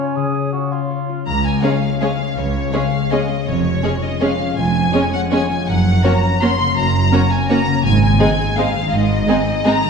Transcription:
0.00 0.15 C#3 soft
0.00 0.18 C#4 soft
0.00 0.33 C#4 soft
0.00 1.09 C#4 soft
0.00 0.51 F4 soft
0.00 1.44 G#4 soft
0.00 0.89 C#5 soft
0.00 1.09 C#5 medium
0.00 0.70 G#5 soft
0.16 1.25 C#3 soft
0.16 0.52 G#4 soft
0.34 1.62 C#4 soft
0.52 1.08 F4 soft
0.52 0.73 F#4 medium
0.72 1.27 F4 soft
0.72 4.62 G#5 soft
0.90 4.80 C#5 soft
1.09 4.99 F4 soft
1.26 1.57 C#2 soft
1.26 2.36 C#3 soft
1.26 1.43 A#5 medium
1.45 1.81 G#4 soft
1.45 1.63 G#5 medium
1.63 1.71 G#3 soft
1.63 2.00 C#4 soft
1.63 1.72 C#4 soft
1.63 1.71 G#4 soft
1.63 1.71 C#5 soft
1.63 1.99 F5 medium
1.83 2.54 G#4 soft
2.00 2.10 G#3 soft
2.00 2.73 C#4 soft
2.00 2.10 C#4 soft
2.00 2.09 G#4 soft
2.00 2.09 C#5 soft
2.00 2.36 F5 medium
2.20 3.29 G#3 soft
2.37 2.67 C#2 soft
2.37 3.49 C#3 soft
2.37 2.73 C#5 medium
2.55 2.91 G#4 soft
2.73 2.82 G#3 soft
2.73 3.11 C#4 soft
2.73 2.82 C#4 soft
2.73 2.81 G#4 soft
2.73 2.81 C#5 soft
2.73 3.11 F5 medium
2.93 5.69 G#4 soft
3.11 3.20 G#3 soft
3.11 3.64 C#4 soft
3.11 3.20 C#4 soft
3.11 3.19 G#4 soft
3.11 3.19 C#5 soft
3.11 3.47 D#5 medium
3.30 3.82 G#3 soft
3.48 3.77 F1 soft
3.48 3.77 F2 medium
3.48 4.56 F2 soft
3.48 4.02 C#5 medium
3.65 4.01 C#4 soft
3.83 4.20 G#3 soft
3.83 3.92 G#3 soft
3.83 3.92 C#4 soft
3.83 3.91 G#4 soft
3.83 3.91 C#5 soft
4.03 4.73 C#4 soft
4.03 4.21 D#5 medium
4.20 4.92 G#3 soft
4.20 4.29 G#3 soft
4.20 4.29 C#4 soft
4.20 4.28 G#4 soft
4.20 4.28 C#5 soft
4.20 4.57 F5 medium
4.39 5.49 F3 soft
4.56 4.87 F1 soft
4.56 4.87 F2 soft
4.56 5.69 F2 soft
4.56 5.11 G#5 medium
4.74 5.11 C#4 soft
4.93 5.30 G#3 soft
4.93 5.02 G#3 soft
4.93 5.02 C#4 soft
4.93 5.01 G#4 soft
4.93 5.01 C#5 soft
5.13 5.84 C#4 soft
5.13 5.20 F#5 medium
5.31 5.69 G#3 soft
5.31 5.40 G#3 soft
5.31 5.39 C#4 soft
5.31 5.39 G#4 soft
5.31 5.39 C#5 soft
5.31 5.48 G#5 medium
5.50 5.69 F3 soft
5.50 5.67 G#5 medium
5.67 5.97 F#1 medium
5.67 5.97 F#2 medium
5.67 6.76 F#2 soft
5.67 6.03 F#5 medium
5.85 6.22 C#4 soft
6.03 6.40 A#3 soft
6.03 6.12 A#3 soft
6.03 6.12 C#4 soft
6.03 6.11 F#4 soft
6.03 6.11 C#5 soft
6.03 6.41 A#5 medium
6.23 6.93 C#4 soft
6.41 6.49 A#3 soft
6.41 7.11 A#3 soft
6.41 6.49 C#4 soft
6.41 6.50 F#4 soft
6.41 6.50 C#5 soft
6.41 6.77 C6 medium
6.60 7.66 C#3 soft
6.76 7.06 F#1 medium
6.76 7.06 F#2 medium
6.76 7.86 F#2 soft
6.76 7.30 A#5 medium
6.94 7.30 C#4 soft
7.12 7.48 A#3 soft
7.12 7.20 A#3 soft
7.12 7.21 C#4 soft
7.12 7.20 F#4 soft
7.12 7.20 C#5 soft
7.31 7.86 C#4 soft
7.31 7.50 G#5 medium
7.49 7.86 A#3 soft
7.49 7.58 A#3 soft
7.49 7.58 C#4 soft
7.49 7.57 F#4 soft
7.49 7.57 C#5 soft
7.49 7.84 A#5 medium
7.67 7.85 C#3 soft
7.84 8.14 G#1 medium
7.84 8.91 G#2 soft
7.84 8.14 G#2 medium
7.84 8.00 G#5 medium
8.01 8.37 C4 soft
8.01 8.56 G#5 medium
8.19 8.28 G#3 soft
8.19 8.56 G#3 soft
8.19 8.28 C4 soft
8.19 8.27 D#4 soft
8.19 8.27 G#4 soft
8.39 9.09 C4 soft
8.57 9.27 G#3 soft
8.57 8.65 G#3 soft
8.57 8.66 C4 soft
8.57 8.65 D#4 soft
8.57 8.65 G#4 soft
8.57 8.92 F5 medium
8.75 9.83 D#3 soft
8.92 9.22 G#1 medium
8.92 9.22 G#2 medium
8.92 9.90 G#2 medium
8.92 9.66 D#5 medium
9.10 9.46 C4 soft
9.28 9.36 G#3 medium
9.28 9.64 G#3 soft
9.28 9.36 C4 soft
9.28 9.36 D#4 soft
9.28 9.36 G#4 medium
9.47 9.90 C4 soft
9.65 9.90 G#3 soft
9.65 9.74 G#3 soft
9.65 9.74 C4 soft
9.65 9.74 D#4 soft
9.65 9.73 G#4 medium
9.65 9.90 A#5 medium
9.84 9.90 D#3 soft

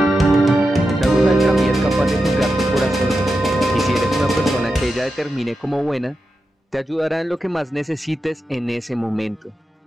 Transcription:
0.00 0.99 G3 medium
0.00 0.14 D4 medium
0.00 1.00 F4 medium
0.00 0.71 G4 loud
0.00 1.00 A#4 medium
0.06 0.59 G2 medium
0.20 0.42 D4 medium
0.20 kick medium
0.20 mid tom medium
0.34 mid tom medium
0.47 0.90 D4 medium
0.47 0.74 G5 medium
0.47 mid tom medium
0.75 0.87 A#1 medium
0.75 1.01 C5 medium
0.75 floor tom medium
0.89 floor tom medium
1.03 4.83 C2 medium
1.03 4.83 C3 medium
1.03 4.83 A#3 medium
1.03 4.83 C4 medium
1.03 4.83 C5 medium
1.03 4.83 D#5 medium
1.03 kick medium
1.03 crash medium
1.08 4.85 D#4 medium
1.08 4.87 G4 medium
1.16 4.89 C5 medium
1.31 floor tom soft
1.39 snare soft
1.48 floor tom soft
1.57 snare soft
1.65 floor tom soft
1.73 snare soft
1.82 floor tom soft
1.90 snare soft
1.99 floor tom soft
2.07 snare soft
2.15 floor tom medium
2.24 snare medium
2.33 floor tom medium
2.41 snare medium
2.50 floor tom medium
2.58 snare medium
2.67 floor tom medium
2.76 snare medium
2.84 floor tom medium
2.93 snare medium
3.01 floor tom medium
3.10 snare medium
3.18 floor tom medium
3.27 snare medium
3.35 floor tom medium
3.44 snare medium
3.52 floor tom medium
3.61 snare medium
3.70 floor tom medium
3.78 snare medium
3.86 floor tom medium
3.95 snare medium
4.03 floor tom medium
4.12 snare medium
4.20 floor tom medium
4.29 snare medium
4.37 floor tom medium
4.46 snare medium
4.75 kick medium
4.75 crash medium

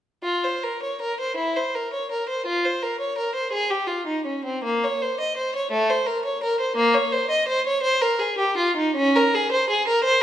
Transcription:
0.23 0.42 F4 medium
0.44 0.63 C5 medium
0.63 0.81 A#4 medium
0.83 1.00 C#5 soft
1.01 1.18 A#4 medium
1.20 1.37 C5 medium
1.36 1.54 E4 medium
1.56 1.74 C5 medium
1.75 1.92 A#4 soft
1.93 2.10 C#5 soft
2.11 2.28 A#4 medium
2.29 2.46 C5 medium
2.46 2.63 F4 medium
2.65 2.82 C5 medium
2.83 3.00 A#4 medium
3.00 3.17 C#5 medium
3.18 3.34 A#4 medium
3.35 3.52 C5 medium
3.52 3.69 G#4 medium
3.70 3.88 G4 medium
3.87 4.06 F4 soft
4.06 4.25 D#4 soft
4.26 4.44 C#4 soft
4.45 4.63 C4 medium
4.64 4.82 A#3 medium
4.84 5.01 C#5 medium
5.02 5.19 C5 medium
5.20 5.37 D#5 medium
5.37 5.54 C5 medium
5.56 5.72 C#5 medium
5.71 5.89 A3 medium
5.90 6.07 C5 medium
6.07 6.24 A#4 medium
6.25 6.42 C#5 medium
6.43 6.60 A#4 medium
6.60 6.77 C5 medium
6.76 6.94 A#3 medium
6.94 7.12 C#5 medium
7.12 7.30 C5 medium
7.30 7.48 D#5 medium
7.48 7.65 C5 medium
7.67 7.84 C#5 medium
7.83 8.01 C5 medium
8.01 8.20 A#4 medium
8.19 8.38 G#4 medium
8.38 8.57 G4 medium
8.57 8.76 F4 medium
8.76 8.95 D#4 medium
8.95 9.14 C#4 medium
9.16 9.33 A#4 medium
9.35 9.52 G#4 medium
9.52 9.68 C5 medium
9.70 9.86 G#4 medium
9.88 10.04 A#4 medium
10.04 10.21 C5 medium

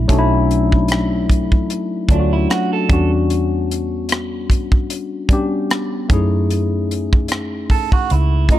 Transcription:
0.00 0.08 F#3 medium
0.00 0.09 A3 medium
0.00 0.10 C#4 medium
0.00 0.11 D4 medium
0.00 0.19 E4 medium
0.08 1.48 B1 medium
0.08 1.58 F#3 medium
0.08 1.59 A3 medium
0.08 1.60 C#4 medium
0.08 1.60 D4 medium
0.08 0.18 D#4 medium
0.08 kick medium
0.08 closed hi-hat medium
0.19 1.64 E4 loud
0.51 closed hi-hat medium
0.72 kick medium
0.88 cross-stick loud
0.88 closed hi-hat medium
1.30 kick medium
1.30 closed hi-hat medium
1.52 kick medium
1.70 closed hi-hat medium
2.09 2.45 D2 medium
2.09 2.84 F#3 medium
2.09 2.85 A3 medium
2.09 2.85 C#4 medium
2.09 2.32 D4 medium
2.09 2.86 D4 medium
2.09 kick medium
2.09 closed hi-hat medium
2.13 2.19 F4 medium
2.20 2.89 F#4 medium
2.33 2.49 E4 medium
2.50 2.71 F#4 medium
2.50 cross-stick medium
2.50 closed hi-hat medium
2.73 3.11 A4 medium
2.88 4.69 E2 medium
2.88 4.39 G3 medium
2.88 4.39 B3 medium
2.88 4.40 C#4 medium
2.88 4.40 D4 medium
2.88 kick loud
2.88 closed hi-hat medium
2.93 4.41 F#4 medium
3.30 closed hi-hat medium
3.71 closed hi-hat medium
4.09 cross-stick medium
4.09 closed hi-hat medium
4.50 kick medium
4.50 closed hi-hat medium
4.72 kick medium
4.90 closed hi-hat medium
5.29 6.09 G3 medium
5.29 6.10 B3 medium
5.29 6.09 C#4 medium
5.29 6.11 D4 medium
5.29 kick medium
5.29 closed hi-hat medium
5.33 6.11 G4 medium
5.71 cross-stick loud
5.71 closed hi-hat medium
6.09 7.89 F#2 medium
6.09 7.59 A3 medium
6.09 7.60 C#4 medium
6.09 7.60 D#4 medium
6.09 7.60 E4 medium
6.09 kick loud
6.09 closed hi-hat medium
6.13 7.61 G#4 medium
6.50 closed hi-hat medium
6.91 closed hi-hat medium
7.13 kick medium
7.28 cross-stick medium
7.28 closed hi-hat medium
7.70 7.92 A4 medium
7.70 kick medium
7.70 open hi-hat soft
7.92 8.12 F#4 medium
7.92 kick medium
8.10 8.46 C#2 medium
8.10 8.49 E4 medium
8.10 closed hi-hat medium
8.49 8.59 A3 medium
8.49 8.59 C#4 medium
8.49 8.59 D#4 medium
8.49 8.59 E4 medium
8.49 8.59 D#5 medium
8.49 kick medium
8.49 closed hi-hat medium
8.53 8.59 F4 medium

